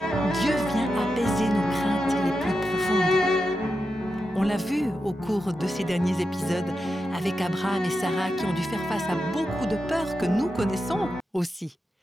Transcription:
Already playing: grand piano D2 F#3 A3 C#4, cello E4
0.12 grand piano B1, cello D4
0.31 cello E4
0.47 grand piano F#3, cello D4
0.66 cello C#4
0.85 grand piano G#3 D4, cello B3
1.22 grand piano B1, cello C#4
1.63 grand piano F3
2.04 grand piano G#3 C#4
2.44 grand piano A1, cello F#4
2.83 grand piano F#3
3.22 grand piano A3 C#4
3.60 grand piano C#2, cello A3
4.00 grand piano F#3
4.40 grand piano A3 C#4
4.80 grand piano C#2
5.19 grand piano F3
5.58 grand piano G#3 C#4, cello B3
5.97 grand piano F#2, cello C#4
6.41 grand piano A3
6.84 grand piano F#3
7.24 grand piano C#4, cello F#4
7.65 grand piano B3
8.03 grand piano C#4
8.39 grand piano D2, cello E4
8.76 grand piano F#3
9.11 grand piano A3 C#4
9.48 grand piano B1, cello D4
9.83 grand piano F#3
10.20 grand piano G#3 B3, cello A3
10.56 grand piano B1, cello B3
10.94 grand piano F3

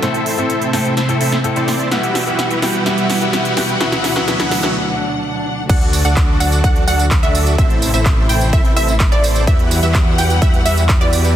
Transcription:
Already playing: string section A4, riser
0.02 grand piano A2 A3 C4 E4 A4, string section C3 A3 E4, supersaw synth C4 E4 A4 C5 E5, snare, closed hi-hat
0.14 closed hi-hat
0.26 open hi-hat
0.37 grand piano A2 A3 C4 E4 A4, supersaw synth C4 E4 A4 C5 E5, closed hi-hat
0.50 closed hi-hat
0.62 closed hi-hat
0.73 grand piano A2 A3 C4 E4 A4, supersaw synth C4 E4 A4 C5 G5, snare, open hi-hat
0.85 closed hi-hat
0.97 supersaw synth C4 E4 A4 C5 E5, snare, closed hi-hat
1.08 grand piano A2 A3 C4 E4 A4, closed hi-hat
1.21 supersaw synth C4 E4 A4 C5 E5, open hi-hat
1.32 snare
1.44 grand piano A2 A3 C4 E4 A4, closed hi-hat
1.56 supersaw synth C4 E4 A4 C5 D5, closed hi-hat
1.68 snare, open hi-hat
1.80 closed hi-hat
1.91 string section B2 G3 F#5, grand piano G3 B3 E4 F#5, supersaw synth E4 F#4 G4 B4 E5, snare, closed hi-hat
2.03 closed hi-hat
2.15 snare, open hi-hat
2.26 grand piano G3 B3 E4 F#5, supersaw synth E4 F#4 G4 B4 E5, closed hi-hat
2.39 snare, closed hi-hat
2.51 closed hi-hat
2.62 grand piano G3 B3 E4 F#4, supersaw synth E4 F#4 G4 B4 G5, snare, open hi-hat
2.74 closed hi-hat
2.85 grand piano G3 B3 E4 F#5, supersaw synth E4 F#4 G4 B4 E5, snare, closed hi-hat
2.98 closed hi-hat
3.10 snare, open hi-hat
3.21 grand piano G3 B3 E4 F#5, supersaw synth E4 F#4 G4 B4 E5, closed hi-hat
3.33 snare, closed hi-hat
3.45 closed hi-hat
3.56 grand piano G3 B3 E4 F#4, supersaw synth E4 F#4 G4 B4 G5, snare, open hi-hat
3.69 closed hi-hat
3.80 string section D2 F#3 D4, grand piano F#3 B3 E4 F#4, supersaw synth E4 F#4 B4 E5, snare, closed hi-hat
3.92 snare, closed hi-hat
4.04 snare, open hi-hat
4.15 grand piano F#3 B3 E4 F#4, supersaw synth E4 F#4 B4 E5, snare
4.27 grand piano F#3 B3 E4 F#4, supersaw synth E4 F#4 B4 E5, snare, closed hi-hat
4.40 snare, closed hi-hat
4.51 snare, open hi-hat
4.63 grand piano F#3 B3 E4 F#4, supersaw synth E4 F#4 B4 E5, snare, closed hi-hat
4.75 swell
5.69 detuned saw bass D2, string section D3 F#3 A3 F#4, supersaw synth D4 F#4 A4 D5 F#5, synth pluck F#5, kick, closed hi-hat, crash, tambourine
5.81 closed hi-hat
5.93 open hi-hat, tambourine
6.05 detuned saw bass D2, supersaw synth D4 F#4 A4 D5 F#5, synth pluck F#5, closed hi-hat, tambourine
6.16 kick, clap, closed hi-hat, tambourine
6.40 detuned saw bass D2, supersaw synth D4 F#4 A4 D5 F#5, synth pluck F#5, open hi-hat, tambourine
6.52 closed hi-hat, tambourine
6.64 detuned saw bass D2, supersaw synth D4 F#4 A4 D5 F#5, synth pluck F#5, kick, closed hi-hat, tambourine
6.76 closed hi-hat
6.88 detuned saw bass D2, supersaw synth D4 F#4 A4 D5 F#5, synth pluck F#5, open hi-hat, tambourine
6.99 closed hi-hat, tambourine
7.11 kick, clap, closed hi-hat, tambourine
7.23 detuned saw bass D2, supersaw synth D4 F#4 A4 D5 E5, synth pluck E5, closed hi-hat
7.35 open hi-hat, tambourine
7.47 closed hi-hat, tambourine
7.58 detuned saw bass A1, string section C3 E3 E4, supersaw synth C4 E4 A4 C5 E5, synth pluck E5, kick, closed hi-hat, tambourine
7.70 closed hi-hat
7.82 open hi-hat, tambourine
7.94 detuned saw bass A1, supersaw synth C4 E4 A4 C5 E5, synth pluck E5, closed hi-hat, tambourine
8.05 kick, clap, closed hi-hat, tambourine
8.29 detuned saw bass A1, supersaw synth C4 E4 A4 C5 G5, synth pluck G5, open hi-hat, tambourine
8.41 closed hi-hat, tambourine
8.53 detuned saw bass A1, supersaw synth C4 E4 A4 C5 E5, synth pluck E5, kick, closed hi-hat, tambourine
8.65 closed hi-hat
8.76 detuned saw bass A1, supersaw synth C4 E4 A4 C5 E5, synth pluck E5, open hi-hat, tambourine
8.88 closed hi-hat, tambourine
9.00 kick, clap, closed hi-hat, tambourine
9.12 detuned saw bass A1, supersaw synth C4 E4 A4 C5 D5, synth pluck D5, closed hi-hat
9.24 open hi-hat, tambourine
9.36 closed hi-hat, tambourine
9.47 detuned saw bass E2, string section E3 G3 B3 F#5, supersaw synth E4 F#4 G4 B4 E5, synth pluck E5, kick, closed hi-hat, tambourine
9.59 closed hi-hat
9.71 open hi-hat, tambourine
9.83 detuned saw bass E2, supersaw synth E4 F#4 G4 B4 E5, synth pluck E5, closed hi-hat, tambourine
9.94 kick, clap, closed hi-hat, tambourine
10.18 detuned saw bass E2, supersaw synth E4 F#4 G4 B4 G5, synth pluck G5, open hi-hat, tambourine
10.30 closed hi-hat, tambourine
10.42 detuned saw bass E2, supersaw synth E4 F#4 G4 B4 E5, synth pluck E5, kick, closed hi-hat, tambourine
10.54 closed hi-hat
10.65 detuned saw bass E2, supersaw synth E4 F#4 G4 B4 E5, synth pluck E5, open hi-hat, tambourine
10.77 closed hi-hat, tambourine
10.89 kick, clap, closed hi-hat, tambourine
11.01 detuned saw bass E2, supersaw synth E4 F#4 G4 B4 D5, synth pluck D5, closed hi-hat
11.13 open hi-hat, tambourine
11.25 closed hi-hat, tambourine

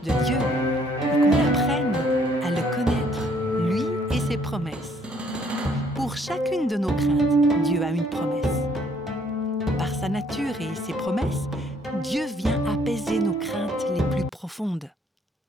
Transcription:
0.08 cello section B2, oud B3, ney C5, riq, darbuka dum, frame drum
0.12 ney B4
0.32 oud D4
0.39 cello section C3, oud C4, ney C5 D5, riq, darbuka tek, frame drum
0.85 ney C5
1.00 cello section D3, oud D4, ney D5, riq
1.31 cello section E3, oud E4, ney E5, riq, darbuka dum, frame drum
1.46 cello section B2, oud B3, ney B4
1.63 riq
1.93 cello section C3, oud C4, ney C5, riq, darbuka tek, frame drum
2.09 riq, darbuka ka
2.24 riq, darbuka ka
2.55 cello section B2, oud B3, ney B4, riq, darbuka tek, frame drum
2.86 cello section A2, oud A3, ney A4, riq, darbuka dum, frame drum
3.17 riq, darbuka tek, frame drum
3.49 darbuka ka
3.80 riq, darbuka ka
4.10 riq, frame drum, darbuka dum
4.72 riq, darbuka tek, frame drum
4.88 darbuka ka
5.04 riq, darbuka ka
5.12 riq
5.19 riq
5.28 riq
5.34 riq, darbuka tek, frame drum
5.42 riq
5.50 riq
5.58 riq
5.65 darbuka dum, frame drum
5.96 darbuka tek, frame drum
6.27 oud C4, darbuka ka
6.88 oud D4, frame drum, darbuka dum
7.19 oud D4, darbuka ka
7.43 oud D4
7.50 oud E4, darbuka tek, frame drum
7.67 darbuka ka
7.98 oud D4
8.12 oud C4, darbuka tek, frame drum
8.43 oud C4, frame drum, darbuka dum
8.75 oud A3, darbuka tek, frame drum
9.06 oud A3, darbuka ka
9.60 oud A3
9.67 oud B3, darbuka dum, frame drum
9.98 darbuka ka
10.29 oud A3, darbuka tek, frame drum
10.38 oud A3
10.45 oud A3, darbuka ka
10.53 oud A3
10.61 oud A3
10.69 oud A3
10.76 oud A3
10.91 oud C4, darbuka tek, frame drum
11.22 frame drum, darbuka dum
11.53 darbuka tek, frame drum
11.84 oud C4, darbuka ka
12.45 oud D4, frame drum, darbuka dum
12.77 darbuka ka
13.07 oud E4, darbuka tek, frame drum
13.23 darbuka ka
13.48 oud C4
13.53 oud D4
13.68 oud C4, darbuka tek, frame drum
13.99 oud C4, frame drum, darbuka dum

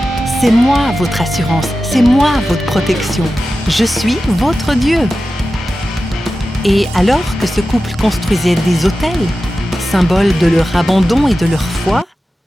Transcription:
Already playing: picked electric bass F1, distorted electric guitar F2 C3 F3, lead electric guitar C5 G5
0.03 kick
0.18 picked electric bass F1, distorted electric guitar F2 C3, kick, ride
0.33 distorted electric guitar F2 C3
0.46 picked electric bass F1, distorted electric guitar F2 C3 F3, lead electric guitar A#4 F5, snare, ride
0.75 picked electric bass G1, distorted electric guitar G2 D3 G3, kick, ride
0.91 distorted electric guitar G2 D3
1.05 picked electric bass G1, distorted electric guitar G2 D3, lead electric guitar A#4 F5, ride
1.33 picked electric bass G1, distorted electric guitar G2 D3, ride
1.49 distorted electric guitar G2 D3
1.62 picked electric bass G1, distorted electric guitar G2 D3, lead electric guitar G4 D#5, snare, ride
1.92 picked electric bass G2, distorted electric guitar G2 D3, lead electric guitar G4 D5, ride
2.06 distorted electric guitar G2 D3, kick
2.20 picked electric bass G1, distorted electric guitar G2 D3 G3, kick, ride
2.35 kick
2.50 picked electric bass G1, distorted electric guitar G2 D3, kick, ride
2.66 distorted electric guitar G2 D3
2.79 picked electric bass G1, distorted electric guitar G2 D3 G3, high tom
2.94 snare
3.07 picked electric bass G1, distorted electric guitar G2 D3, snare
3.24 distorted electric guitar G2 D3, snare
3.37 picked electric bass D1, distorted electric guitar D2 A2, kick, crash
3.52 picked electric bass D1, distorted electric guitar D2 A2, kick
3.66 picked electric bass D#1, distorted electric guitar D#2 A#2 D#3, kick, crash
3.96 snare, crash
4.24 picked electric bass D1, distorted electric guitar D2 A2, kick, crash
4.38 picked electric bass D1, distorted electric guitar D2 A2, kick
4.53 picked electric bass D1, distorted electric guitar D2 A2, kick, crash
4.67 picked electric bass D1, distorted electric guitar D2 A2, kick
4.82 picked electric bass D1, distorted electric guitar D2 A2, kick, crash
4.96 picked electric bass D1, distorted electric guitar D2 A2, kick
5.10 picked electric bass F1, distorted electric guitar F2 C3 F3, snare, crash
5.39 picked electric bass D1, distorted electric guitar D2 A2, kick, crash
5.54 picked electric bass D1, distorted electric guitar D2 A2, kick
5.68 picked electric bass G1, distorted electric guitar G2 D3, kick, crash
5.83 picked electric bass A1, distorted electric guitar A2 E3, kick
5.97 picked electric bass D1, distorted electric guitar D2 A2, kick, crash
6.12 picked electric bass A#1, distorted electric guitar A#2 F3, kick
6.25 picked electric bass D1, distorted electric guitar D2 A2, snare, crash
6.41 picked electric bass D1, distorted electric guitar D2 A2, kick
6.55 picked electric bass D1, distorted electric guitar D2 A2, kick, crash
6.69 picked electric bass D1, distorted electric guitar D2 A2, kick
6.84 crash
6.98 picked electric bass D1, distorted electric guitar D2 A2, kick
7.13 picked electric bass D1, distorted electric guitar D2 A2, kick, crash
7.27 picked electric bass D1, distorted electric guitar D2 A2, kick
7.41 picked electric bass G#1, distorted electric guitar G#2 D#3, snare, crash
7.56 picked electric bass D1, distorted electric guitar D2 A2, kick
7.70 picked electric bass D1, distorted electric guitar D2 A2, kick, crash
7.99 picked electric bass A#1, distorted electric guitar A#2 F3, kick, crash
8.13 picked electric bass A#1, distorted electric guitar A#2 F3, kick
8.27 picked electric bass A#1, distorted electric guitar A#2 F3 A#3, kick, crash
8.56 snare, crash
8.85 picked electric bass A#1, distorted electric guitar A#2 F3, kick, crash
9.00 picked electric bass A#1, distorted electric guitar A#2 F3, kick
9.14 picked electric bass A#1, distorted electric guitar A#2 F3, kick, crash
9.29 picked electric bass A#1, distorted electric guitar A#2 F3, kick
9.44 picked electric bass A#1, distorted electric guitar A#2 F3, kick, crash
9.58 picked electric bass A#1, distorted electric guitar A#2 F3, kick
9.72 picked electric bass C2, distorted electric guitar C3 G3 C4, snare, crash
10.01 picked electric bass A#1, distorted electric guitar A#2 F3, kick, crash
10.16 picked electric bass A#1, distorted electric guitar A#2 F3, kick
10.30 picked electric bass D#2, distorted electric guitar D#3 A#3, kick, crash
10.45 picked electric bass F2, distorted electric guitar F3 C4, kick
10.59 picked electric bass A#1, distorted electric guitar A#2 F3, kick, crash
10.74 picked electric bass F2, distorted electric guitar F3 C4, kick
10.88 picked electric bass A#1, distorted electric guitar A#2 F3, snare, crash
11.03 picked electric bass A#1, distorted electric guitar A#2 F3, kick
11.17 picked electric bass A#1, distorted electric guitar A#2 F3, kick, crash
11.31 picked electric bass A#1, distorted electric guitar A#2 F3, kick
11.46 crash
11.60 picked electric bass A#1, distorted electric guitar A#2 F3, kick
11.75 picked electric bass A#1, distorted electric guitar A#2 F3, kick, crash
11.89 picked electric bass A#1, distorted electric guitar A#2 F3, kick

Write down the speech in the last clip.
C'est moi votre assurance. C'est moi votre protection. Je suis votre Dieu. Et alors que ce couple construisait des autels, symbole de leur abandon et de leur foi,